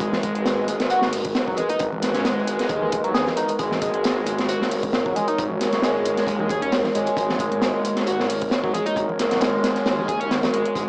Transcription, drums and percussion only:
0.00 kick, closed hi-hat
0.13 snare, low conga
0.23 kick, closed hi-hat, high conga
0.35 closed hi-hat
0.46 snare, closed hi-hat
0.68 closed hi-hat, high bongo, high conga
0.80 snare, closed hi-hat
0.90 closed hi-hat
1.02 snare, high conga
1.13 closed hi-hat, open hi-hat
1.25 kick, closed hi-hat
1.35 snare, closed hi-hat
1.48 kick
1.57 closed hi-hat, low conga
1.69 closed hi-hat, high bongo, high conga
1.79 kick, closed hi-hat
1.93 low conga
2.02 snare, closed hi-hat, high conga
2.14 snare, closed hi-hat
2.25 snare, closed hi-hat
2.47 closed hi-hat, high bongo
2.59 snare, closed hi-hat
2.69 kick, closed hi-hat
2.81 low conga
2.92 kick, closed hi-hat, high conga
3.04 closed hi-hat
3.15 snare, closed hi-hat
3.27 snare, high bongo, low conga
3.37 closed hi-hat
3.48 closed hi-hat
3.59 kick, closed hi-hat
3.71 snare, low conga
3.82 kick, closed hi-hat, high conga
3.94 closed hi-hat
4.04 snare, closed hi-hat
4.25 closed hi-hat, high bongo, high conga
4.38 snare, closed hi-hat
4.48 closed hi-hat
4.61 snare, high conga
4.71 closed hi-hat, open hi-hat
4.83 kick, closed hi-hat
4.93 snare, closed hi-hat
5.06 kick
5.16 closed hi-hat, low conga
5.28 closed hi-hat, high bongo, high conga
5.38 kick, closed hi-hat
5.50 low conga
5.61 snare, closed hi-hat, high conga
5.73 snare, closed hi-hat
5.82 snare, closed hi-hat
6.05 closed hi-hat, high bongo
6.17 snare, closed hi-hat
6.27 kick, closed hi-hat
6.39 low conga
6.50 kick, closed hi-hat, high conga
6.62 closed hi-hat
6.72 snare, closed hi-hat
6.84 snare, high bongo, low conga
6.95 closed hi-hat
7.06 closed hi-hat
7.17 kick, closed hi-hat
7.29 snare, low conga
7.39 kick, closed hi-hat, high conga
7.52 closed hi-hat
7.62 snare, closed hi-hat
7.84 closed hi-hat, high bongo, high conga
7.96 snare, closed hi-hat
8.07 closed hi-hat
8.19 snare, high conga
8.30 closed hi-hat, open hi-hat
8.42 kick, closed hi-hat
8.51 snare, closed hi-hat
8.64 kick
8.74 closed hi-hat, low conga
8.86 closed hi-hat, high bongo, high conga
8.96 kick, closed hi-hat
9.09 low conga
9.19 snare, closed hi-hat, high conga
9.31 snare, closed hi-hat
9.41 snare, closed hi-hat
9.64 snare, closed hi-hat, high bongo
9.75 snare, closed hi-hat
9.86 snare, closed hi-hat
9.99 low conga
10.08 kick, closed hi-hat, high bongo, high conga
10.21 closed hi-hat
10.31 snare, closed hi-hat
10.43 snare, closed hi-hat, high bongo, low conga
10.54 closed hi-hat, high bongo
10.65 closed hi-hat
10.75 kick, closed hi-hat

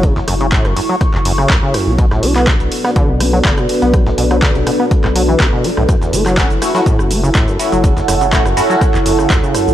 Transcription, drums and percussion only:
0.03 kick, closed hi-hat
0.16 snare
0.28 cross-stick, closed hi-hat, open hi-hat
0.41 closed hi-hat
0.52 kick, snare, clap, closed hi-hat
0.65 cross-stick, closed hi-hat
0.77 closed hi-hat, open hi-hat
1.01 kick, cross-stick, closed hi-hat
1.14 clap
1.25 closed hi-hat, open hi-hat
1.38 cross-stick
1.50 kick, snare, clap, closed hi-hat
1.74 cross-stick, closed hi-hat, open hi-hat
1.98 kick, closed hi-hat
2.11 cross-stick, snare
2.23 closed hi-hat, open hi-hat
2.36 clap, closed hi-hat
2.47 kick, cross-stick, snare, clap, closed hi-hat
2.60 closed hi-hat
2.72 closed hi-hat, open hi-hat
2.85 cross-stick, snare
2.96 kick, closed hi-hat
3.20 cross-stick, closed hi-hat, open hi-hat
3.45 kick, snare, clap, closed hi-hat
3.58 cross-stick, closed hi-hat
3.69 closed hi-hat, open hi-hat
3.82 closed hi-hat
3.94 kick, cross-stick, closed hi-hat
4.06 snare
4.18 closed hi-hat, open hi-hat
4.31 cross-stick, closed hi-hat
4.42 kick, snare, clap, closed hi-hat
4.55 closed hi-hat
4.67 cross-stick, closed hi-hat, open hi-hat
4.91 kick, closed hi-hat
5.04 cross-stick, clap
5.16 closed hi-hat, open hi-hat
5.40 kick, cross-stick, snare, clap, closed hi-hat
5.64 closed hi-hat, open hi-hat
5.77 cross-stick
5.89 kick, cross-stick, closed hi-hat, shaker
6.01 snare, shaker
6.13 closed hi-hat, open hi-hat, shaker
6.26 cross-stick, clap, closed hi-hat, shaker
6.37 kick, snare, clap, closed hi-hat, shaker
6.50 closed hi-hat, shaker
6.62 cross-stick, closed hi-hat, open hi-hat, shaker
6.75 snare, shaker
6.86 kick, closed hi-hat, shaker
6.99 cross-stick, shaker
7.11 closed hi-hat, open hi-hat, shaker
7.24 shaker
7.35 kick, cross-stick, snare, clap, closed hi-hat, shaker
7.48 closed hi-hat, shaker
7.59 closed hi-hat, open hi-hat, shaker
7.72 closed hi-hat, shaker
7.84 kick, closed hi-hat, shaker
7.97 snare, shaker
8.08 cross-stick, closed hi-hat, open hi-hat, shaker
8.21 closed hi-hat, shaker
8.33 kick, snare, clap, closed hi-hat, shaker
8.45 cross-stick, closed hi-hat, shaker
8.57 closed hi-hat, open hi-hat, shaker
8.71 shaker
8.81 kick, cross-stick, closed hi-hat, shaker
8.95 clap, shaker
9.06 closed hi-hat, open hi-hat, shaker
9.19 cross-stick, shaker
9.30 kick, snare, clap, closed hi-hat, shaker
9.44 shaker
9.55 cross-stick, closed hi-hat, open hi-hat, shaker
9.68 shaker

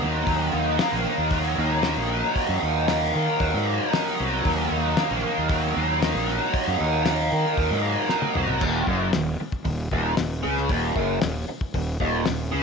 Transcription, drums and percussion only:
0.27 kick, open hi-hat
0.79 snare, open hi-hat
1.30 kick, open hi-hat
1.83 snare, open hi-hat
2.36 kick, open hi-hat
2.88 snare, open hi-hat
3.40 kick, open hi-hat
3.93 snare, open hi-hat
4.45 kick, open hi-hat
4.97 snare, open hi-hat
5.50 kick, open hi-hat
6.02 snare, open hi-hat
6.28 snare
6.54 kick, open hi-hat
7.05 snare, open hi-hat
7.58 kick, open hi-hat
8.09 snare
8.22 high tom
8.35 mid tom
8.48 floor tom
8.61 kick, crash
8.87 kick
9.13 snare, open hi-hat
9.52 kick
9.65 kick, open hi-hat
9.91 kick
10.17 snare, open hi-hat
10.57 snare
10.69 kick, open hi-hat
10.96 kick
11.22 snare, open hi-hat
11.61 kick
11.74 kick, open hi-hat
12.00 kick
12.26 snare, open hi-hat

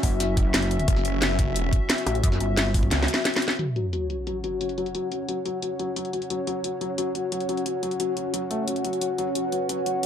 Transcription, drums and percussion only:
0.03 kick, open hi-hat
0.20 snare, closed hi-hat
0.37 kick, closed hi-hat
0.54 snare, closed hi-hat
0.63 closed hi-hat
0.71 closed hi-hat
0.79 closed hi-hat
0.88 kick, closed hi-hat
0.96 snare
1.05 closed hi-hat
1.22 snare, closed hi-hat
1.39 kick, closed hi-hat
1.56 closed hi-hat
1.73 kick, closed hi-hat
1.90 snare, closed hi-hat
1.98 closed hi-hat
2.07 closed hi-hat
2.15 closed hi-hat
2.24 kick, closed hi-hat
2.32 snare
2.40 closed hi-hat
2.57 snare, closed hi-hat
2.74 kick, open hi-hat
2.83 kick
2.91 snare, closed hi-hat
3.03 snare
3.08 closed hi-hat
3.14 snare
3.25 snare, closed hi-hat
3.34 snare, closed hi-hat
3.42 closed hi-hat
3.48 snare, closed hi-hat
3.59 closed hi-hat
3.76 closed hi-hat
3.93 closed hi-hat
4.10 closed hi-hat
4.27 closed hi-hat
4.44 closed hi-hat
4.61 closed hi-hat
4.69 closed hi-hat
4.78 closed hi-hat
4.86 closed hi-hat
4.95 closed hi-hat
5.12 closed hi-hat
5.29 closed hi-hat
5.46 closed hi-hat
5.62 closed hi-hat
5.79 closed hi-hat
5.96 closed hi-hat
6.05 closed hi-hat
6.13 closed hi-hat
6.22 closed hi-hat
6.30 closed hi-hat
6.47 closed hi-hat
6.64 closed hi-hat
6.81 closed hi-hat
6.98 closed hi-hat
7.15 closed hi-hat
7.32 closed hi-hat
7.40 closed hi-hat
7.49 closed hi-hat
7.57 closed hi-hat
7.66 closed hi-hat
7.83 closed hi-hat
7.91 closed hi-hat
8.00 closed hi-hat
8.17 closed hi-hat
8.34 closed hi-hat
8.51 closed hi-hat
8.68 closed hi-hat
8.76 closed hi-hat
8.85 closed hi-hat
8.93 closed hi-hat
9.01 closed hi-hat
9.18 closed hi-hat
9.35 closed hi-hat
9.52 closed hi-hat
9.69 closed hi-hat
9.86 closed hi-hat

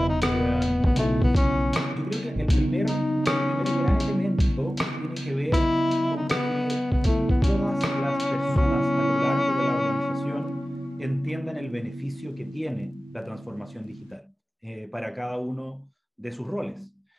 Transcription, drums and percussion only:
0.22 cross-stick, closed hi-hat
0.62 closed hi-hat
0.84 kick
0.96 closed hi-hat
1.22 kick
1.35 kick, closed hi-hat
1.73 cross-stick, closed hi-hat
2.12 closed hi-hat
2.48 kick, closed hi-hat
2.88 closed hi-hat
3.26 cross-stick, closed hi-hat
3.66 closed hi-hat
3.88 kick
4.00 closed hi-hat
4.39 kick, closed hi-hat
4.77 cross-stick, closed hi-hat
5.16 closed hi-hat
5.52 kick, closed hi-hat
5.91 closed hi-hat
6.30 cross-stick, closed hi-hat
6.70 closed hi-hat
6.92 kick
7.04 kick, closed hi-hat
7.29 kick
7.42 kick, closed hi-hat
7.81 cross-stick, closed hi-hat
8.20 closed hi-hat
8.56 kick

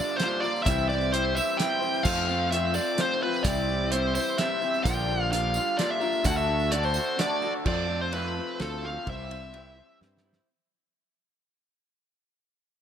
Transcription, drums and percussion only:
0.20 snare, closed hi-hat, tambourine
0.43 tambourine
0.56 tambourine
0.66 kick, closed hi-hat, tambourine
0.90 tambourine
1.01 tambourine
1.14 closed hi-hat
1.37 tambourine
1.60 snare, closed hi-hat
1.82 tambourine
1.94 tambourine
2.05 kick, tambourine, crash
2.29 tambourine
2.52 closed hi-hat
2.74 tambourine
2.98 snare, closed hi-hat, tambourine
3.34 tambourine
3.44 kick, closed hi-hat, tambourine
3.69 tambourine
3.92 closed hi-hat
4.15 tambourine
4.38 snare, closed hi-hat, tambourine
4.62 tambourine
4.74 tambourine
4.85 kick, closed hi-hat, tambourine
5.08 tambourine
5.33 closed hi-hat
5.54 tambourine
5.79 snare, closed hi-hat, tambourine
6.01 tambourine
6.12 tambourine
6.24 kick, closed hi-hat, tambourine
6.60 tambourine
6.72 closed hi-hat
6.83 tambourine
6.94 tambourine
7.19 snare, closed hi-hat
7.42 tambourine
7.66 kick, crash
8.13 ride
8.60 snare, ride
9.07 kick, ride
9.31 ride
9.54 ride
10.02 snare
10.17 snare
10.33 snare

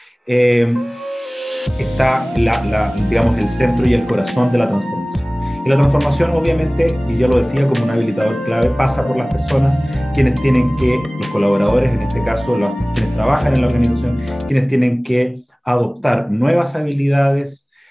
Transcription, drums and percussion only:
1.67 kick, closed hi-hat, crash
2.36 kick
2.54 clap, closed hi-hat
2.97 closed hi-hat
3.23 kick
3.41 closed hi-hat
3.85 kick, closed hi-hat
4.09 cross-stick
4.28 clap, closed hi-hat
5.15 kick, closed hi-hat
5.83 kick
6.02 clap, closed hi-hat
6.45 closed hi-hat
6.89 closed hi-hat
7.32 kick, closed hi-hat
7.57 cross-stick
7.76 clap, closed hi-hat
8.63 kick, closed hi-hat
9.31 kick
9.49 clap, closed hi-hat
9.93 closed hi-hat
10.18 kick
10.36 closed hi-hat
10.80 kick, closed hi-hat
11.05 cross-stick
11.24 clap, closed hi-hat
12.10 closed hi-hat
12.97 clap, closed hi-hat
13.41 closed hi-hat
13.55 closed hi-hat
13.70 closed hi-hat
13.84 closed hi-hat
14.28 closed hi-hat
14.40 closed hi-hat

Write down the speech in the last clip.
eh, está digamos, el centro y el corazón de la transformación. Y la transformación, obviamente, y yo lo decía como un habilitador clave, pasa por las personas, quienes tienen que, los colaboradores, en este caso, quienes trabajan en la organización, quienes tienen que adoptar nuevas habilidades